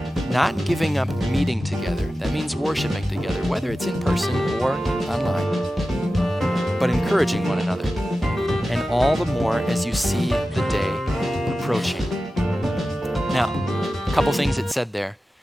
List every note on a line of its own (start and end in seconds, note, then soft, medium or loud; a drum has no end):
0.00 0.13 D#2 medium
0.00 snare soft
0.04 shekere soft
0.16 0.39 C3 medium
0.16 0.31 D3 medium
0.16 0.32 A#3 medium
0.16 0.33 D4 medium
0.16 0.33 G4 medium
0.16 kick medium
0.16 snare medium
0.16 closed hi-hat soft
0.16 high conga medium
0.16 shekere medium
0.30 snare medium
0.30 shekere soft
0.42 0.71 D4 medium
0.42 0.71 F4 medium
0.42 0.72 G4 medium
0.42 closed hi-hat medium
0.42 high conga medium
0.42 shekere medium
0.55 0.66 G2 medium
0.55 snare medium
0.55 shekere soft
0.68 0.84 D3 medium
0.68 0.85 D4 medium
0.68 0.85 G4 medium
0.68 muted clean electric guitar stroke medium
0.68 closed hi-hat medium
0.68 high conga medium
0.68 shekere medium
0.81 1.74 G2 medium
0.81 snare medium
0.81 closed hi-hat soft
0.81 shekere soft
0.95 closed hi-hat medium
0.95 shekere medium
1.08 1.16 C3 medium
1.08 1.37 D4 medium
1.08 1.37 F4 medium
1.08 1.37 A#4 medium
1.08 high conga medium
1.08 shekere soft
1.20 1.30 D3 medium
1.20 1.34 A#3 medium
1.20 1.34 D4 medium
1.20 1.32 G4 medium
1.20 kick medium
1.20 snare medium
1.20 closed hi-hat soft
1.20 shekere medium
1.33 1.50 F3 medium
1.33 1.50 D4 soft
1.33 1.49 G4 medium
1.33 kick medium
1.33 snare medium
1.33 closed hi-hat soft
1.33 shekere soft
1.47 closed hi-hat medium
1.47 shekere medium
1.61 high conga medium
1.61 shekere soft
1.72 1.81 G3 medium
1.72 1.89 A#3 medium
1.72 2.06 D4 medium
1.72 1.89 D4 medium
1.72 2.07 F4 medium
1.72 1.89 G4 medium
1.72 2.07 G4 loud
1.72 closed hi-hat soft
1.72 shekere medium
1.86 1.94 F3 medium
1.86 muted fingered electric bass stroke soft
1.86 kick medium
1.86 closed hi-hat soft
1.86 shekere soft
1.97 2.22 D#2 medium
1.97 2.14 D#3 medium
1.97 kick medium
1.97 closed hi-hat medium
1.97 shekere medium
2.15 shekere soft
2.24 2.64 D#2 medium
2.24 2.40 D3 medium
2.24 2.41 A#3 medium
2.24 2.41 D4 medium
2.24 2.41 G4 medium
2.24 kick medium
2.24 snare medium
2.24 closed hi-hat medium
2.24 high conga loud
2.24 shekere medium
2.38 snare medium
2.38 shekere soft
2.50 2.79 D4 medium
2.50 2.79 F4 medium
2.50 2.80 G4 medium
2.50 closed hi-hat medium
2.50 shekere medium
2.64 2.90 D2 medium
2.64 snare medium
2.64 shekere soft
2.76 2.92 D3 medium
2.76 2.93 A#3 medium
2.76 2.93 D4 medium
2.76 2.94 G4 medium
2.76 3.01 A5 medium
2.76 open hi-hat medium
2.76 high conga medium
2.76 shekere medium
2.90 3.13 G2 medium
2.90 snare medium
2.90 closed hi-hat medium
2.90 shekere soft
3.03 3.27 G5 medium
3.03 kick medium
3.03 closed hi-hat medium
3.03 shekere medium
3.15 3.23 C3 medium
3.15 3.44 D4 medium
3.15 3.44 F4 medium
3.15 3.45 A4 loud
3.15 high conga medium
3.15 shekere soft
3.28 3.37 D3 medium
3.28 3.45 A#3 medium
3.28 3.45 D4 medium
3.28 3.45 G4 medium
3.28 3.53 D#5 medium
3.28 kick medium
3.28 snare medium
3.28 closed hi-hat soft
3.28 shekere medium
3.42 3.66 C3 medium
3.42 3.57 F3 medium
3.42 kick medium
3.42 snare medium
3.42 closed hi-hat soft
3.42 shekere soft
3.54 4.03 D5 medium
3.54 closed hi-hat medium
3.54 shekere medium
3.69 high conga medium
3.69 shekere soft
3.80 3.88 G3 medium
3.80 3.97 A#3 medium
3.80 4.06 D4 medium
3.80 3.97 D4 medium
3.80 4.05 F4 medium
3.80 4.07 A#4 medium
3.80 muted clean electric guitar stroke medium
3.80 closed hi-hat soft
3.80 shekere medium
3.94 4.01 F3 medium
3.94 closed hi-hat medium
3.94 high conga medium
3.94 shekere soft
4.05 4.30 G2 medium
4.05 4.21 F3 medium
4.05 4.13 F3 medium
4.05 4.23 F3 medium
4.05 4.34 A#3 medium
4.05 4.23 A#3 medium
4.05 4.23 D4 medium
4.05 4.34 F4 medium
4.05 4.15 F4 medium
4.05 4.35 A4 medium
4.05 4.23 A4 medium
4.05 kick medium
4.05 crash medium
4.05 low conga medium
4.05 shekere medium
4.19 4.25 G3 medium
4.19 4.28 G4 loud
4.19 shekere soft
4.32 4.68 D2 medium
4.32 4.48 D3 medium
4.32 4.49 F3 medium
4.32 4.57 G3 medium
4.32 4.49 A#3 medium
4.32 4.50 D4 medium
4.32 4.57 G4 loud
4.32 4.50 A4 medium
4.32 closed hi-hat soft
4.32 high conga loud
4.32 low conga medium
4.32 shekere medium
4.47 snare medium
4.47 high conga medium
4.47 shekere soft
4.59 4.83 F3 medium
4.59 4.84 F4 loud
4.59 closed hi-hat medium
4.59 shekere medium
4.71 4.96 D2 medium
4.71 5.00 A#3 medium
4.71 4.84 A#3 soft
4.71 4.84 D4 soft
4.71 5.00 F4 medium
4.71 4.84 A4 soft
4.71 5.00 A4 medium
4.71 shekere soft
4.84 4.99 D3 medium
4.84 4.98 F3 medium
4.84 4.98 A#3 medium
4.84 4.98 D4 medium
4.84 4.97 A4 medium
4.84 kick medium
4.84 closed hi-hat medium
4.84 high conga medium
4.84 shekere medium
4.88 4.99 F4 medium
4.98 5.21 D2 medium
4.98 5.14 A#3 soft
4.98 5.14 D4 soft
4.98 5.13 A4 soft
4.98 snare medium
4.98 closed hi-hat medium
4.98 shekere soft
5.11 5.85 D3 medium
5.11 5.86 D4 medium
5.11 closed hi-hat medium
5.11 shekere medium
5.24 5.47 G2 medium
5.24 5.31 C3 medium
5.24 high conga loud
5.24 shekere soft
5.37 5.45 D3 medium
5.37 5.59 A#3 medium
5.37 5.53 A#3 medium
5.37 5.53 D4 medium
5.37 5.59 F4 medium
5.37 5.53 A4 medium
5.37 5.60 A4 medium
5.37 muted clean electric guitar stroke medium
5.37 snare soft
5.37 closed hi-hat soft
5.37 shekere medium
5.50 5.65 F3 medium
5.50 snare medium
5.50 shekere soft
5.62 closed hi-hat medium
5.62 shekere medium
5.76 kick medium
5.76 snare medium
5.76 high conga medium
5.76 shekere soft
5.88 6.01 C3 medium
5.88 6.04 F3 medium
5.88 5.97 G3 medium
5.88 6.16 A#3 medium
5.88 6.05 A#3 medium
5.88 6.16 F4 medium
5.88 6.05 A4 medium
5.88 6.17 C5 medium
5.88 kick medium
5.88 snare soft
5.88 open hi-hat medium
5.88 shekere medium
6.02 6.10 F3 medium
6.02 6.25 G3 medium
6.02 closed hi-hat medium
6.02 shekere soft
6.14 6.39 D3 medium
6.14 6.29 F3 medium
6.14 6.40 D4 loud
6.14 kick medium
6.14 snare soft
6.14 closed hi-hat medium
6.14 low conga medium
6.14 shekere medium
6.28 6.39 G2 medium
6.28 shekere soft
6.40 6.93 C3 medium
6.40 6.56 D3 medium
6.40 6.64 F3 medium
6.40 6.56 A#3 medium
6.40 6.93 C4 loud
6.40 6.57 D4 medium
6.40 6.57 A4 medium
6.40 closed hi-hat soft
6.40 high conga loud
6.40 low conga medium
6.40 shekere medium
6.53 6.76 A#3 medium
6.53 6.76 F4 medium
6.53 6.76 A4 medium
6.53 snare medium
6.53 closed hi-hat medium
6.53 shekere soft
6.66 6.79 G2 loud
6.66 closed hi-hat medium
6.66 shekere medium
6.80 7.72 F3 medium
6.80 shekere soft
6.92 7.70 A#2 medium
6.92 7.08 D3 medium
6.92 7.70 A#3 medium
6.92 7.09 D4 medium
6.92 7.09 A4 medium
6.92 muted clean electric guitar stroke medium
6.92 kick medium
6.92 closed hi-hat medium
6.92 high conga medium
6.92 shekere medium
7.05 7.33 A#3 medium
7.05 7.33 F4 medium
7.05 7.34 G4 medium
7.05 snare medium
7.05 shekere soft
7.19 closed hi-hat medium
7.19 shekere medium
7.32 7.40 C3 medium
7.32 high conga medium
7.32 shekere soft
7.44 7.52 D3 medium
7.44 7.60 F3 medium
7.44 7.61 A#3 medium
7.44 7.61 D4 medium
7.44 7.61 A4 medium
7.44 snare soft
7.44 closed hi-hat medium
7.44 shekere medium
7.58 7.73 F3 medium
7.58 snare medium
7.58 shekere soft
7.70 7.92 A#3 medium
7.70 7.93 F4 medium
7.70 7.93 A4 loud
7.70 closed hi-hat medium
7.70 shekere medium
7.84 kick medium
7.84 snare medium
7.84 high conga medium
7.84 shekere soft
7.96 8.12 F3 medium
7.96 8.04 G3 medium
7.96 8.13 A#3 medium
7.96 8.13 D4 medium
7.96 8.13 A4 medium
7.96 kick medium
7.96 open hi-hat medium
7.96 shekere medium
8.09 8.17 F3 medium
8.09 snare soft
8.09 shekere soft
8.21 8.45 D#2 medium
8.21 8.37 D#3 medium
8.21 8.35 F3 medium
8.21 8.38 G3 medium
8.21 8.39 A#3 medium
8.21 8.50 D4 medium
8.21 8.39 D4 medium
8.21 8.50 F4 medium
8.21 8.35 F4 medium
8.21 8.50 G4 medium
8.21 8.39 G4 medium
8.21 kick medium
8.21 snare soft
8.21 closed hi-hat medium
8.21 low conga medium
8.21 shekere medium
8.36 8.47 G3 medium
8.36 8.48 G4 medium
8.36 shekere soft
8.48 8.83 A#1 medium
8.48 8.63 D3 medium
8.48 8.60 G3 medium
8.48 8.64 G3 medium
8.48 8.65 A#3 medium
8.48 8.65 D4 medium
8.48 8.60 G4 loud
8.48 8.65 G4 medium
8.48 closed hi-hat soft
8.48 high conga medium
8.48 low conga medium
8.48 shekere medium
8.61 snare medium
8.61 shekere soft
8.73 8.87 D#3 medium
8.73 8.87 D#4 medium
8.73 snare soft
8.73 closed hi-hat medium
8.73 shekere medium
8.86 9.10 A#1 medium
8.86 9.01 A#3 soft
8.86 9.16 D4 medium
8.86 9.00 D4 soft
8.86 9.16 F4 medium
8.86 9.00 G4 medium
8.86 9.16 G4 medium
8.86 shekere soft
8.99 9.15 D3 medium
8.99 9.13 D#3 medium
8.99 9.14 G3 medium
8.99 9.14 D4 medium
8.99 9.13 D#4 medium
8.99 9.13 G4 medium
8.99 kick medium
8.99 closed hi-hat medium
8.99 high conga medium
8.99 shekere medium
9.13 9.36 A#1 medium
9.13 9.30 A#3 soft
9.13 9.29 D4 soft
9.13 9.29 G4 soft
9.13 snare medium
9.13 closed hi-hat medium
9.13 shekere soft
9.25 10.00 D3 medium
9.25 10.01 D4 medium
9.25 closed hi-hat medium
9.25 high conga medium
9.25 shekere medium
9.39 9.62 D#2 medium
9.39 9.47 C3 medium
9.39 high conga loud
9.39 shekere soft
9.51 9.60 D3 medium
9.51 9.68 G3 medium
9.51 9.68 A#3 medium
9.51 9.75 D4 medium
9.51 9.69 D4 medium
9.51 9.75 F4 medium
9.51 9.69 G4 medium
9.51 9.75 A4 medium
9.51 closed hi-hat soft
9.51 shekere medium
9.65 9.81 F3 medium
9.65 snare medium
9.65 shekere soft
9.78 closed hi-hat medium
9.78 shekere medium
9.91 kick medium
9.91 snare medium
9.91 high conga medium
9.91 shekere soft
10.03 10.16 G2 medium
10.03 10.20 G3 medium
10.03 10.12 G3 medium
10.03 10.20 A#3 medium
10.03 10.31 D4 medium
10.03 10.20 D4 medium
10.03 10.32 F4 medium
10.03 10.20 G4 medium
10.03 10.32 G4 medium
10.03 kick medium
10.03 open hi-hat medium
10.03 shekere medium
10.17 10.40 D#3 medium
10.17 10.25 F3 medium
10.17 snare soft
10.17 closed hi-hat medium
10.17 shekere soft
10.29 10.43 D3 loud
10.29 10.45 D#3 medium
10.29 10.42 D4 loud
10.29 kick medium
10.29 closed hi-hat medium
10.29 low conga medium
10.29 shekere medium
10.42 10.54 D#2 medium
10.42 shekere soft
10.55 10.78 C3 medium
10.55 10.71 D3 medium
10.55 10.72 G3 medium
10.55 10.72 A#3 medium
10.55 11.05 C4 medium
10.55 10.72 D4 medium
10.55 10.72 G4 medium
10.55 closed hi-hat medium
10.55 high conga medium
10.55 low conga medium
10.55 shekere medium
10.59 11.06 C3 medium
10.68 10.91 D4 medium
10.68 10.91 F4 medium
10.68 10.92 G4 medium
10.68 kick medium
10.68 snare medium
10.68 closed hi-hat soft
10.68 shekere soft
10.81 10.94 D#2 loud
10.81 closed hi-hat medium
10.81 shekere medium
10.95 11.87 C3 medium
10.95 shekere soft
11.07 11.83 A#2 medium
11.07 11.22 D3 medium
11.07 11.21 A#3 medium
11.07 11.83 A#3 medium
11.07 11.20 D4 medium
11.07 11.20 G4 medium
11.07 kick medium
11.07 open hi-hat medium
11.07 high conga medium
11.07 shekere medium
11.20 11.48 D4 medium
11.20 11.36 D4 soft
11.20 11.49 F4 medium
11.20 11.36 G4 soft
11.20 11.49 G4 medium
11.20 snare medium
11.20 shekere soft
11.34 closed hi-hat medium
11.34 high conga medium
11.34 shekere medium
11.47 11.54 C3 medium
11.47 high conga loud
11.47 shekere soft
11.58 11.67 D3 medium
11.58 11.75 G3 medium
11.58 11.75 A#3 medium
11.58 11.76 D4 medium
11.58 closed hi-hat medium
11.58 shekere medium
11.73 11.88 F3 medium
11.73 snare medium
11.73 shekere soft
11.84 12.07 D4 medium
11.84 12.07 F4 medium
11.84 12.08 G4 medium
11.84 closed hi-hat medium
11.84 shekere medium
11.99 kick medium
11.99 snare medium
11.99 high conga medium
11.99 shekere soft
12.10 12.27 G3 medium
12.10 12.19 G3 medium
12.10 12.27 A#3 medium
12.10 12.28 D4 medium
12.10 12.28 G4 medium
12.10 closed hi-hat medium
12.10 shekere medium
12.25 muted clean electric guitar stroke medium
12.25 shekere soft
12.36 12.60 G2 medium
12.36 12.50 D3 medium
12.36 12.53 F3 medium
12.36 12.52 F3 medium
12.36 12.65 A#3 medium
12.36 12.53 A#3 medium
12.36 12.54 D4 medium
12.36 12.51 D4 medium
12.36 12.65 F4 medium
12.36 12.54 A4 loud
12.36 12.65 A4 medium
12.36 kick medium
12.36 closed hi-hat medium
12.36 low conga medium
12.36 shekere medium
12.51 12.62 C3 medium
12.51 12.62 C4 medium
12.51 shekere soft
12.62 12.98 D2 medium
12.62 12.78 D3 medium
12.62 13.12 D3 medium
12.62 12.79 F3 medium
12.62 12.80 A#3 medium
12.62 13.11 D4 medium
12.62 12.80 D4 medium
12.62 12.80 A4 medium
12.62 snare soft
12.62 closed hi-hat soft
12.62 high conga medium
12.62 low conga medium
12.62 shekere medium
12.77 snare medium
12.77 high conga medium
12.77 shekere soft
12.89 closed hi-hat medium
12.89 shekere medium
13.02 13.25 D2 medium
13.02 13.30 A#3 medium
13.02 13.14 A#3 soft
13.02 13.14 D4 soft
13.02 13.30 F4 medium
13.02 13.15 A4 soft
13.02 13.31 C5 medium
13.02 shekere soft
13.14 13.29 D3 medium
13.14 13.31 F3 medium
13.14 13.69 F3 medium
13.14 13.31 A#3 medium
13.14 13.32 D4 medium
13.14 13.69 F4 loud
13.14 muted clean electric guitar stroke medium
13.14 kick medium
13.14 closed hi-hat medium
13.14 high conga medium
13.14 shekere medium
13.28 13.51 D2 medium
13.28 snare medium
13.28 closed hi-hat medium
13.28 shekere soft
13.40 closed hi-hat medium
13.40 shekere medium
13.54 13.77 G2 medium
13.54 13.62 C3 medium
13.54 high conga loud
13.54 shekere soft
13.66 13.75 D3 medium
13.66 13.83 F3 medium
13.66 13.93 G3 medium
13.66 13.89 A#3 medium
13.66 13.83 A#3 medium
13.66 13.84 D4 medium
13.66 13.89 F4 medium
13.66 13.93 G4 loud
13.66 13.90 A4 medium
13.66 muted clean electric guitar stroke medium
13.66 closed hi-hat soft
13.66 shekere medium
13.81 snare medium
13.81 shekere soft
13.93 14.17 G3 medium
13.93 14.18 G4 medium
13.93 closed hi-hat medium
13.93 shekere medium
14.07 kick medium
14.07 snare medium
14.07 high conga medium
14.07 shekere soft
14.19 14.31 C3 medium
14.19 14.35 F3 medium
14.19 14.27 G3 medium
14.19 14.47 A#3 medium
14.19 14.36 A#3 medium
14.19 14.32 A#3 medium
14.19 14.48 F4 medium
14.19 14.36 A4 medium
14.19 14.32 A#4 loud
14.19 14.48 A#4 medium
14.19 kick medium
14.19 open hi-hat medium
14.19 shekere medium
14.32 14.40 F3 medium
14.32 14.56 G3 medium
14.32 closed hi-hat medium
14.32 shekere soft
14.45 14.71 A#3 medium
14.45 14.71 A#4 loud
14.45 muted clean electric guitar stroke medium
14.45 kick medium
14.45 closed hi-hat medium
14.45 low conga medium
14.45 shekere medium
14.58 14.69 G2 medium
14.58 shekere soft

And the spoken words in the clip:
not giving up meeting together. That means worshiping together, whether it's in person or online but encouraging one another, and all the more as you see the day approaching. Now, a couple things it said there.